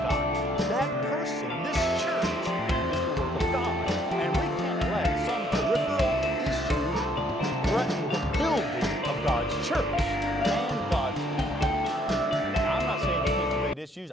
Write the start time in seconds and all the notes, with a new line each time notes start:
Already playing: A2 D3 A3 C4 D4 F4
0.09 C2 D2 D3 F3 A3 C4 D4 A4 D5, kick, closed hi-hat
0.32 F3 A3 D4, closed hi-hat
0.45 F4
0.56 D2 D3 F3 A3 C4 D4 D5, snare, closed hi-hat
0.79 D3 F3 A3 D4 C5, closed hi-hat
0.92 C3 F4
1.03 D3 F3 A3 D4 A4
1.28 D2
1.50 E2 D3 F3 A3 D4 F5
1.74 F2 C3 F3 A3 C4 A4 E5, kick, crash
1.99 F3 A3 C4 E5, snare, ride
2.21 E2 C3 F3 A3 C4 C5, snare, ride
2.45 F3 A3 C4 D5, ride
2.59 A2
2.68 F2 C3 F3 A3 C4 C5, kick, ride
2.82 E2
2.92 F2 C5, snare, ride
3.15 E2 C3 F3 A3 C4, kick, ride
3.39 E2 F2 C3 F3 A3 C4 A4, kick, ride
3.63 F3 A3 C4 A4, ride
3.86 F2 C3 F3 A3 C4 D5, snare, ride
4.10 F3 A3 C4 G4 C5, ride
4.22 D3
4.34 F2 C3 F3 A3 C4 F4 A4, kick, ride
4.58 F3, ride
4.80 C3 F3 A3 C4 F5, kick, ride
4.94 F2
5.03 D2 D3 F3 A3 D4 A4 F5, kick, ride
5.27 F3 A3 D4 E5, ride
5.51 C2 D3 F3 A3 D4 E5, snare, ride
5.75 D3 F3 A3 D4 D5, ride
5.88 G2
5.99 D3 F3 A3 D4 C5 E5, kick, ride
6.11 C2
6.23 D2 C5, ride
6.45 C2 D3 F3 A3 D4, kick, snare, ride
6.69 C2 D3 F3 A3 D4 A4 C5, kick, ride
6.92 F3 A3 D4 C5, snare
7.17 D2 D3 F3 A3 D4 D5, high tom
7.29 mid tom
7.39 D3 F3 A3 D4 A#4 C5, snare
7.52 C3
7.63 D3 F3 A3 D4 A4, kick, snare
7.77 snare
7.87 D3, snare
8.10 D3 F3 A3 D4 F5, snare
8.23 D2, floor tom
8.33 D2 D3 F3 A#3 D4 A4, kick, crash
8.57 F3 A#3 D4 E5, ride
8.81 G1 D3 F3 A#3 D4, snare, ride
9.03 D3 A#3 D4 C5 D5, snare, ride
9.07 F3
9.18 D2
9.25 D3 F3 C5 D5, kick, ride
9.29 A#3 D4
9.41 G1
9.51 D2 C5, ride
9.75 G1 D3 F3 A#3 D4, kick, snare, ride
9.93 F5
9.98 G1 D3 F3 A#3 D4 A#4, kick, ride
10.22 F3 A#3 D4, ride
10.41 D3 D5 F5, ride
10.46 D2 F3 A#3 D4, snare
10.68 D3 F3 A#3 D4 C5, snare, ride
10.81 G2
10.91 D3 F3 A#3 D4 A#4, kick, ride
11.16 D3, snare, ride
11.38 D3 F3 A#3 D4 G5, kick, ride
11.51 D2
11.61 D2 D3 F3 A3 D4 A4 G5, kick, ride
11.84 F3 A3 D4 E5, snare, ride
12.07 C2 D3 F3 A3 D4 E5, snare, ride
12.31 D3 F3 A3 D4 D5, snare, ride
12.44 G2
12.54 D3 F3 A3 D4 C5 E5, kick, snare, ride
12.68 C2
12.78 D2 C5, ride
13.02 C2 D3 F3 A3 D4 D5, kick, ride
13.20 D5 E5
13.25 C2 D3 F3 A3 D4 A4, kick, ride
13.50 F3 A3 D4, ride